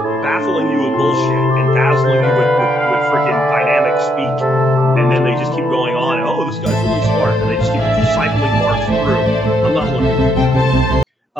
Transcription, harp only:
X:1
M:6/8
L:1/8
Q:3/8=109
K:Am
V:1 name="Harp"
[A,,CEA]6 | [C,CEA]6 | [D,B,FB]6 | [D,B,E^G]6 |
[C,A,EA]3 [D,A,DA]3 | [E,A,B,A]3 [E,^G,B,B]3 | [A,,A,CA]6 | [A,,^G,DB]6 |
[A,,A,Ec]6 | [C,A,Ec]6 |]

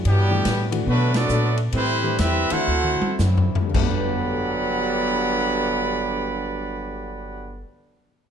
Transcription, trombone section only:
X:1
M:4/4
L:1/8
Q:"Swing" 1/4=105
K:G
V:1 name="Trombone section" clef=bass
[B,,E,G,]3 z [D,F,B,] [F,A,D]2 z | [E,G,C]2 [G,CE] [A,CF]3 z2 | [G,,D,F,B,]8- | [G,,D,F,B,]8 |]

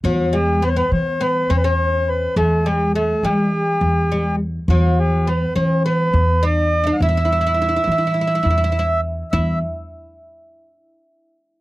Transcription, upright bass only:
X:1
M:4/4
L:1/8
Q:1/4=103
K:none
V:1 name="Upright bass" clef=bass
E,,3 E,2 E,,3 | E,,3 E,2 E,,3 | E,,3 E,2 E,,3 | E,,3 E,2 E,,3 |
E,, z6 z |]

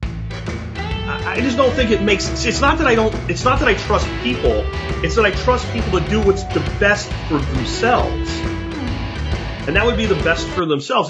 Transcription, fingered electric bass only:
X:1
M:4/4
L:1/8
Q:"Swing" 1/4=136
K:Amix
V:1 name="Fingered electric bass" clef=bass
A,,,2 E,, E,, G,, F,, E,, F,,, | E,,, B,,, C,, D,, B,,, ^G,,, B,,, G,,, | A,,, D,, A,,, A,,, C,, E,, C,,2 | D,, G,, D,, D,, F,, A,, B,,,2 |
A,,, D,, A,,, A,,, C,, E,, F,,2 | A,,, D,, A,,, A,,, C,, E,, F,,,2 |]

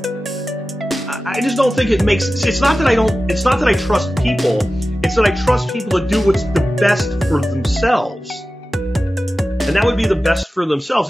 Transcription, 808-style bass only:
X:1
M:4/4
L:1/8
Q:1/4=138
K:Bm
V:1 name="808-style bass" clef=bass
z8 | B,,, F,,2 B,,,2 B,,, B,,,2 | B,,, B,,, F,, B,,2 B,,,2 B,,, | B,,, B,, z B,,,2 B,,, B,,2 |
B,,, F,,2 A,,, z4 | B,,, F,,2 B,,,2 B,,, B,,,2 |]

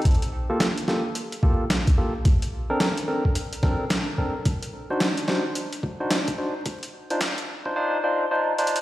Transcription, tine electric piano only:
X:1
M:4/4
L:1/16
Q:"Swing 16ths" 1/4=109
K:Gm
V:1 name="Tine electric piano"
z3 [B,FGA] z2 [B,FGA] z3 [B,FGA] z3 [B,FGA] z | z3 [CDAB] z2 [CDAB] z3 [CDAB] z3 [CDAB] z | z3 [DE^Fc] z2 [DEFc] z4 [DEFc] z2 [DEFc] z | z3 [DEFc] z3 [DEFc] [DEFc] z [DEFc] z [DEFc] z [DEFc] z |]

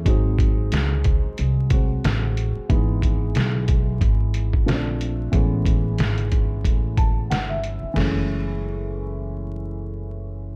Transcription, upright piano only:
X:1
M:4/4
L:1/16
Q:"Swing 16ths" 1/4=91
K:F#dor
V:1 name="Upright piano"
z16 | z16 | z8 z2 a2 f e3 | z16 |]
V:2 name="Upright piano"
[F,G,^B,D]8- [F,G,B,D]2 [F,G,B,F]6 | [E,G,B,D]12 [^E,A,^B,C=D]4 | [E,G,B,C]16 | [E,G,A,C]16 |]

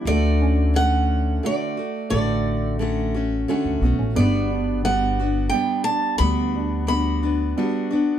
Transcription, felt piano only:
X:1
M:3/4
L:1/16
Q:1/4=88
K:D
V:1 name="Felt piano"
A,2 C2 A,4 [A,F]4 | A,4 A,4 [A,CF]2 B, C | B,2 D2 B,4 [B,D]2 D2 | B,2 D2 B,4 [B,DF]2 D2 |]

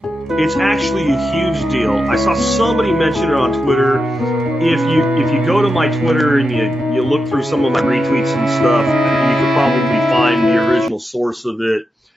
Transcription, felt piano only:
X:1
M:7/4
L:1/8
Q:1/4=116
K:C#m
V:1 name="Felt piano"
G E C E C E D C E B, D E E E | F D B, D C E D C D B, C D D D | G E C E C E D C E B, D E E E |]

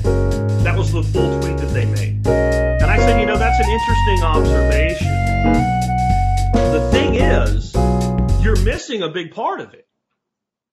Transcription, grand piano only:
X:1
M:4/4
L:1/8
Q:"Swing" 1/4=218
K:Db
V:1 name="Grand piano"
[A,DGB]4- [A,DGB] z3 | [A,DGB]4- [A,DGB] z3 | [K:Blyd] [G,CFA]3 z2 [B,EAc]3 | z6 z [G,CFA]- |
[G,CFA]2 z4 z [A,DGB] | z6 z [B,EAc]- | [B,EAc]2 [G,CFA] z [F,B,EG] z3 | [F,B,EG]4- [F,B,EG] z3 |]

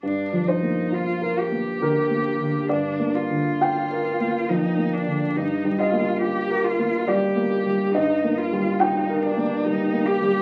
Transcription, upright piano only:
X:1
M:3/4
L:1/8
Q:1/4=69
K:Gm
V:1 name="Upright piano"
z c3 B2 | d2 g3 z | z e3 d2 | e2 g3 z |]
V:2 name="Upright piano"
(3G,, F, B, (3F B B, (3D, B, D, | (3G,, B, D, (3F B B, (3F, B, D, | (3G,, G, B, (3F B B, (3G, B, G, | (3G,, B, G, (3F B B, (3G, B, G, |]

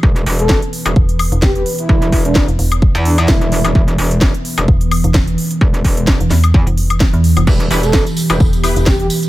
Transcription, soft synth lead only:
X:1
M:4/4
L:1/16
Q:"Swing 16ths" 1/4=129
K:Em
V:1 name="Soft synth lead"
z3 A2 z6 z G G z E- | E3 D2 z4 z D E4- E- | E z12 z3 | z16 |
z3 A2 z6 z G G z2 |]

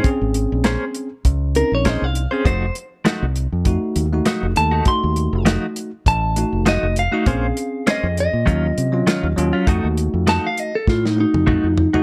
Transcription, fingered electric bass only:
X:1
M:4/4
L:1/16
Q:"Swing 16ths" 1/4=100
K:Fphr
V:1 name="Fingered electric bass" clef=bass
z A,,,2 B,,,2 z3 D,,3 B,,,2 C,,2 z | F,,,2 z3 C,,2 F,,2 z E,,2 z F,,, E,,2 | z E,,2 F,,,2 z3 =A,,,3 F,,,2 F,,,2 z | B,,,2 z3 F,,2 B,, E,,2 C,2 z E,, E,, z |
F,, E,,2 F,,2 z3 =A,,3 F,,2 F,,2 z |]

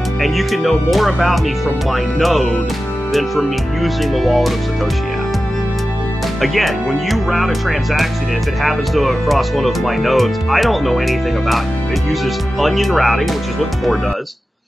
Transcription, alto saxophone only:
X:1
M:4/4
L:1/8
Q:1/4=68
K:Clyd
V:1 name="Alto saxophone"
G2 z A B2 G2 | E3 G3 z F | G2 z A B2 A2 | E3 G3 z F |]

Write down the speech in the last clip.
and you can know more about me from my node than from me using the Wallet of Satoshi app. Again, when you route a transaction, if it happens to across one of my nodes, I don't know anything about you. It uses onion routing, which is what Tor does.